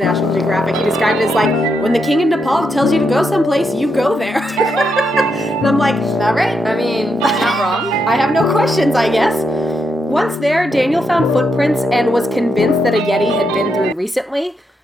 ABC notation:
X:1
M:4/4
L:1/16
Q:"Swing 16ths" 1/4=86
K:Bb
V:1 name="Clean electric guitar"
z4 [B=e] [Ad] [Gc] [=EB] [_EA] [_DG]6 z | z8 z2 [DA] [Gc] [Ad] [DA]3 | z8 z [_Ad] [Gc]2 [FB] [DA]3 | z16 |
z8 z2 [Ae]2 [Ad] [Gc] [EA] [DG] |]
V:2 name="FM electric piano"
[=E,B,D_G=G=e]8 [_E,B,_DG_ef]8 | [D,A,CF_d=d]16 | [B,,_A,B,Cd]16 | [E,B,FGd]16 |
[C,CEBcd]8 [F,CEGAce]8 |]
V:3 name="Tuba" clef=bass
=E,,,8 _E,,4 z E,, _D,,2 | D,,4 C,,2 E,, z6 D,, A,,,2 | B,,,8- B,,,3 z2 G,,, D,,2 | E,,8- E,,3 z2 C,, _C,,2 |
C,,8 F,,,2 G,,, G,,,2 A,,, _C,,2 |]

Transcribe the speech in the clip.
National Geographic, he mm-hmm. described it as like when the king of Nepal tells you to go someplace, you go there. and I'm like, not right. I mean, not wrong. I have no questions, I guess." Once there, Daniel found footprints and was convinced that a Yeti had been through recently.